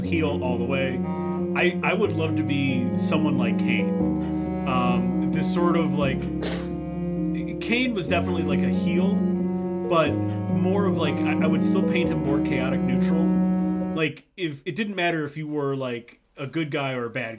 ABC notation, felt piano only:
X:1
M:3/4
L:1/8
Q:1/4=90
K:D#m
V:1 name="Felt piano" clef=bass
(3F,, E F, (3E, F, E (3E, E A | (3G,, D F, (3E, F, D (3F, D B | (3D,, D F, (3E, F, D (3F, D c | (3C,, D E, (3D, E, D (3E, D c |
(3F,, E F, (3E, F, E (3F, E A | (3G,, D F, (3E, F, D (3F, D B | (3D,, D F, (3E, F, D (3F, D c |]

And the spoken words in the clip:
Heel all the way. I I would love to be someone like Kane. Um, this sort of like Kane was definitely like a heel, but more of like I, I, would still paint him more chaotic neutral. Like if it didn't matter if you were like a good guy or a bad